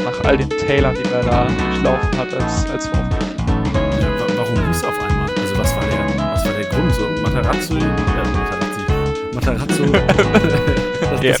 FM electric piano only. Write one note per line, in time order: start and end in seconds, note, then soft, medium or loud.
0.00 1.27 F#3 medium
0.00 1.28 A3 medium
0.00 1.28 C#4 medium
0.00 1.28 D#4 medium
1.31 3.43 F#3 medium
1.31 3.44 A3 medium
1.31 3.44 C#4 medium
1.31 3.45 D#4 medium
3.48 3.75 F#3 medium
3.48 3.75 A3 soft
3.48 3.75 C#4 medium
3.48 3.75 D#4 medium
3.74 5.87 E3 medium
3.74 5.87 G#3 medium
3.74 5.87 B3 medium
3.74 5.88 D#4 medium
5.91 6.97 E3 medium
5.91 6.97 G#3 medium
5.91 6.97 B3 medium
5.91 6.98 D#4 medium
6.99 7.07 D#3 soft
6.99 7.80 G#3 soft
6.99 7.81 B3 soft
6.99 7.81 D#4 medium
7.06 7.84 E3 medium
7.80 9.65 F#3 medium
7.80 9.66 A3 medium
7.80 9.66 C#4 medium
7.80 9.67 D#4 medium
9.70 10.22 F#3 soft
9.70 10.24 A3 soft
9.70 10.24 C#4 soft
9.70 10.24 F#4 medium
10.23 11.23 F#3 medium
10.23 11.23 G#3 medium
10.23 11.23 B3 medium
10.23 11.23 D#4 medium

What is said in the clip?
nach all den Tälern, die man da durchlaufen hat als, als VfB-Fan. Ja, warum liest du auf einmal? Also was war der, was war der Grund? So Matarazzi, äh, Matarazzi, Matarazzo, das, das